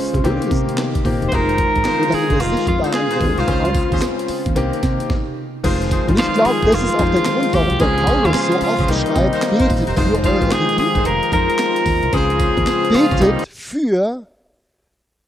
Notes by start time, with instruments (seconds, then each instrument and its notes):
Already playing: analog synth pad C#3 F4 C5, grand piano C#3 G#3 F4 C5
0.14 fingered electric bass C#2, kick, closed hi-hat
0.24 fingered electric bass C2, analog synth pad C3 A#3 D#4, grand piano D#3 A#3 C4 G4, closed hi-hat, cowbell
0.42 closed hi-hat
0.51 fingered electric bass C3, kick, closed hi-hat
0.69 closed hi-hat
0.77 snare, clap, closed hi-hat, cowbell
0.95 kick, closed hi-hat
1.04 fingered electric bass A#2, grand piano D#3 A#3 C4 G4, kick, open hi-hat
1.22 fingered electric bass E1, closed hi-hat
1.28 fingered electric bass F1, analog synth pad D#3 G#3 F4, grand piano D#3 G#3, horn section D#4 F4 G#4 C5, tenor saxophone C5, kick, closed hi-hat, cowbell
1.33 grand piano C4 F4, tenor saxophone A#4
1.49 closed hi-hat
1.58 kick, closed hi-hat
1.75 fingered electric bass G#1, kick, closed hi-hat
1.84 horn section D#4 F4 G#4 C5, snare, clap, closed hi-hat, cowbell
2.03 closed hi-hat
2.12 tenor saxophone G#4, muted fingered electric bass stroke, open hi-hat
2.30 fingered electric bass G#1, horn section D#4 F4 G#4 C5, kick, closed hi-hat
2.40 fingered electric bass F1, tenor saxophone F4, closed hi-hat, cowbell
2.57 closed hi-hat
2.67 fingered electric bass F2, tenor saxophone F4, kick, closed hi-hat
2.84 horn section D#4 F4 G#4 C5, closed hi-hat
2.93 tenor saxophone G#4, snare, clap, closed hi-hat, cowbell
3.11 horn section D#4 F4 G#4 C5, closed hi-hat
3.21 fingered electric bass D#2, grand piano D#3 G#3 C4 F4, kick, open hi-hat
3.38 fingered electric bass C2, horn section D#4 F4 G#4 C5, tenor saxophone F4, closed hi-hat
3.47 fingered electric bass C#2, grand piano C#3 G#3 C4 F4, analog synth pad C#3 C4, horn section C#4 F4 G#4 C5, kick, closed hi-hat, tambourine, cowbell
3.65 closed hi-hat
3.75 kick, closed hi-hat, tambourine
3.92 fingered electric bass D#2, horn section C#4 F4 G#4 C5, kick, closed hi-hat
4.01 snare, clap, closed hi-hat, tambourine, cowbell
4.19 closed hi-hat
4.28 muted fingered electric bass stroke, open hi-hat
4.46 fingered electric bass D#2, kick, closed hi-hat
4.55 fingered electric bass C2, analog synth pad C3 A#3 D#4, grand piano D#3 A#3 C4 G4, closed hi-hat, tambourine, cowbell
4.73 closed hi-hat
4.83 fingered electric bass C3, kick, snare, closed hi-hat, tambourine
5.00 closed hi-hat
5.10 kick, snare
5.63 fingered electric bass F1, grand piano D#3 F3 G#3 C4 F4, analog synth pad D#3 G#3 F4, horn section D#4 F4 G#4 C5, kick, closed hi-hat, crash, tambourine, cowbell
5.82 closed hi-hat
5.91 horn section D#4 F4 G#4 C5, kick, closed hi-hat, tambourine
6.08 fingered electric bass G#1, grand piano D#3 F3 G3 C4 F4, kick, closed hi-hat
6.15 grand piano G#3, horn section D#4 F4 G#4, snare, clap, closed hi-hat, tambourine, cowbell
6.19 tenor saxophone F4, horn section C5
6.36 closed hi-hat
6.45 tenor saxophone G#4, muted fingered electric bass stroke, open hi-hat
6.63 fingered electric bass G#1, horn section D#4 F4 G#4 C5, kick, closed hi-hat
6.72 fingered electric bass F1, tenor saxophone F4, closed hi-hat, tambourine, cowbell
6.89 closed hi-hat
6.99 fingered electric bass F2, grand piano D#3 F3 G#3 C4 G#4, horn section D#4 F4 G#4 C5, kick, closed hi-hat, tambourine
7.16 closed hi-hat
7.25 snare, clap, closed hi-hat, tambourine, cowbell
7.43 closed hi-hat
7.53 fingered electric bass D#2, tenor saxophone G4, kick, open hi-hat, tambourine
7.70 fingered electric bass C2, closed hi-hat
7.80 fingered electric bass C#2, grand piano C#3 F3 G#3 C4 F4, analog synth pad C#3 C4, horn section C#4 F4 G#4 C5, tenor saxophone G#4, kick, closed hi-hat, tambourine, cowbell
7.98 closed hi-hat
8.07 horn section C#4 F4 G#4 C5, kick, closed hi-hat, tambourine
8.25 fingered electric bass D#2, grand piano C#3 F3 G#3 C4 F4, tenor saxophone F4, closed hi-hat
8.34 horn section C#4 F4 G#4 C5, snare, clap, closed hi-hat, tambourine, cowbell
8.52 closed hi-hat
8.61 tenor saxophone F4, muted fingered electric bass stroke, open hi-hat
8.79 fingered electric bass C#2, horn section C#4 F4 G#4 C5, kick, closed hi-hat
8.88 fingered electric bass C2, analog synth pad C3 A#3 D#4, grand piano D#3 G3 A#3 C4 G4, tenor saxophone D#4, closed hi-hat, tambourine, cowbell
9.06 closed hi-hat
9.16 fingered electric bass C3, grand piano D#3 G3 A#3 C4 G4, kick, closed hi-hat, tambourine
9.33 horn section D#4 G4 A#4 C5, closed hi-hat
9.42 snare, clap, closed hi-hat, tambourine, cowbell
9.60 horn section D#4 G4 A#4 C5, kick, closed hi-hat
9.70 fingered electric bass A#2, kick, open hi-hat, tambourine
9.87 fingered electric bass E1, horn section D#4 G4 A#4 C5, closed hi-hat
9.96 fingered electric bass F1, grand piano D#3 F3 G#3 C4 F4, analog synth pad D#3 G#3 F4, horn section D#4 F4 G#4 C5, kick, closed hi-hat, tambourine, cowbell
10.15 closed hi-hat
10.24 horn section D#4 F4 G#4 C5, tenor saxophone F4, kick, closed hi-hat, tambourine
10.41 fingered electric bass G#1, grand piano D#3 F3 G#3 C4 G4, kick, closed hi-hat
10.51 horn section D#4 F4 G#4 C5, tenor saxophone G#4, snare, clap, closed hi-hat, tambourine, cowbell
10.69 closed hi-hat
10.78 tenor saxophone G#4, muted fingered electric bass stroke, open hi-hat
10.95 fingered electric bass G#1, horn section D#4 F4 G#4 C5, kick, closed hi-hat
11.05 fingered electric bass F1, tenor saxophone A#4, closed hi-hat, tambourine, cowbell
11.23 closed hi-hat
11.32 fingered electric bass F2, grand piano D#3 F3 G#3 C4 F4, horn section D#4 F4 G#4 C5, tenor saxophone A#4, kick, closed hi-hat, tambourine
11.50 closed hi-hat
11.58 snare, clap, closed hi-hat, tambourine, cowbell
11.76 closed hi-hat
11.86 fingered electric bass D#2, kick, open hi-hat, tambourine
12.03 fingered electric bass C2, closed hi-hat
12.12 fingered electric bass C#2, analog synth pad C#3 C4 F4, grand piano C#3 F3 G#3 C4 F4, horn section C#4 F4 G#4 C5, tenor saxophone G#4, kick, closed hi-hat, tambourine, cowbell
12.30 closed hi-hat
12.39 horn section C#4 F4 G#4 C5, kick, closed hi-hat, tambourine
12.57 fingered electric bass D#2, grand piano C#3 F3 G#3 C4 G#4, kick, closed hi-hat
12.66 horn section C#4 F4 G#4 C5, snare, clap, closed hi-hat, tambourine, cowbell
12.85 closed hi-hat
12.94 tenor saxophone F4, muted fingered electric bass stroke, open hi-hat
13.11 fingered electric bass C#2, horn section C#4 F4 G#4 C5, kick, closed hi-hat
13.20 fingered electric bass C2, analog synth pad C3 A#3 D#4, grand piano D#3 G3 A#3 C4 G4, tenor saxophone D#4, closed hi-hat, tambourine, cowbell
13.39 closed hi-hat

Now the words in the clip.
zu lösen, wo dann in der sichtbaren Welt Einfluss haben. Ja? Und ich glaube, das ist auch der Grund, warum der Paulus so oft schreibt, betet für eure Regierung. Betet für